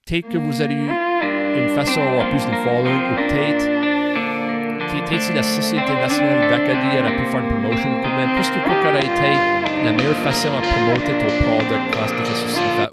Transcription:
0.26 cello A#3
0.90 cello F4
1.22 clean electric guitar G2, cello D4, vibraphone A#4
1.87 cello C4, clean electric guitar D4, vibraphone C5
2.19 clean electric guitar F3, cello A#3
2.53 clean electric guitar A#3, vibraphone A#4
2.85 clean electric guitar F3, cello C4
3.16 clean electric guitar A#2, cello D4, vibraphone A#4
3.83 clean electric guitar D4, vibraphone C5
4.14 clean electric guitar D3, cello A#3
4.49 vibraphone A#4
4.78 clean electric guitar D3, cello F3
5.11 clean electric guitar D3, cello A3, vibraphone C5
5.76 cello C4, clean electric guitar C4, vibraphone D5
6.09 clean electric guitar D3, cello D4
6.42 clean electric guitar A3, vibraphone C5
6.73 clean electric guitar D3, cello C4
7.05 clean electric guitar C3, cello A#3, vibraphone A#4
7.72 clean electric guitar C4, vibraphone C5
8.03 clean electric guitar D#3, cello C4
8.37 clean electric guitar A#3, vibraphone A#4
8.67 clean electric guitar D#3, cello G4
9.00 fingered electric bass G1, clean electric guitar G2, cello F4, vibraphone A#4, kick, closed hi-hat
9.34 closed hi-hat
9.64 clean electric guitar D4, cello D#4, vibraphone C5, kick, closed hi-hat
9.97 clean electric guitar F3, cello A#3, cross-stick, closed hi-hat
10.31 clean electric guitar A#3, vibraphone A#4, closed hi-hat
10.62 clean electric guitar F3, cello F4, closed hi-hat
10.94 fingered electric bass A#1, clean electric guitar A#2, cello D4, vibraphone A#4, kick, closed hi-hat
11.29 closed hi-hat
11.59 cello C4, clean electric guitar D4, vibraphone C5, kick, closed hi-hat
11.91 clean electric guitar D3, cello A#3, cross-stick, closed hi-hat
12.24 vibraphone A#4, closed hi-hat
12.55 clean electric guitar D3, cello F4, closed hi-hat

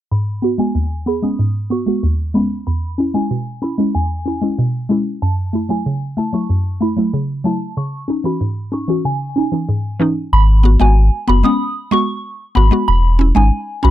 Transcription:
0.12 synth pluck G#2, synth bell B5
0.42 synth pluck B3 F#4
0.58 synth pluck G#3 B3 F#4, synth bell G#5
0.75 synth pluck D#2
1.06 synth pluck B3 G#4, synth bell B5
1.22 synth pluck G#3 B3 C#4, synth bell D#6
1.39 synth pluck G#2
1.70 synth pluck B3 F#4, synth bell C#6
1.86 synth pluck G#3 B3 F#4
2.03 synth pluck D#2
2.34 synth pluck G#3 B3 C#4, synth bell B5
2.67 synth pluck E2, synth bell B5
2.98 synth pluck C#4 E4
3.14 synth pluck G#3 C#4 E4, synth bell G#5
3.31 synth pluck B2
3.62 synth pluck C#4 E4, synth bell B5
3.78 synth pluck G#3 C#4 E4
3.95 synth pluck E2, synth bell G#5
4.26 synth pluck C#4 E4
4.41 synth pluck G#3 C#4 E4
4.58 synth pluck B2
4.89 synth pluck G#3 C#4 E4
5.22 synth pluck F#2, synth bell A5
5.53 synth pluck A3 E4
5.69 synth pluck F#3 A3 E4, synth bell G#5
5.86 synth pluck C#3
6.17 synth pluck A3 E4, synth bell A5
6.33 synth pluck F#3 A3 E4, synth bell C#6
6.50 synth pluck F#2
6.81 synth pluck A3 E4, synth bell B5
6.97 synth pluck F#3 A3 E4
7.14 synth pluck C#3
7.44 synth pluck F#3 A3 E4, synth bell A5
7.77 synth pluck C#3, synth bell C#6
8.08 synth pluck C#4 D#4
8.24 synth pluck E3 C#4 F#4, synth bell B5
8.41 synth pluck G#2
8.72 synth pluck C#4 D#4, synth bell C#6
8.88 synth pluck E3 C#4 F#4
9.05 synth pluck C#3, synth bell G#5
9.36 synth pluck C#4 D#4
9.52 synth pluck E3 C#4 D#4
9.69 synth pluck G#2
10.00 synth pluck E3 C#4 D#4
10.33 sub bass G#1, synth bell B5
10.63 synth pluck B3 F#4
10.80 sub bass G#1, synth pluck G#3 B3 F#4, synth bell G#5
11.28 sub bass F#1, synth pluck B3 F#4, synth bell B5
11.43 synth pluck G#3 B3 C#4, synth bell D#6
11.91 synth pluck G#3 B3 F#4, synth bell C#6
12.55 sub bass G#1, synth pluck B3 F#4, synth bell B5
12.71 synth pluck G#3 B3 F#4
12.88 sub bass E1, synth bell B5
13.19 synth pluck C#4 E4
13.35 sub bass G#1, synth pluck G#3 C#4 D#4, synth bell G#5
13.83 sub bass B1, synth pluck C#4 F#4, synth bell B5

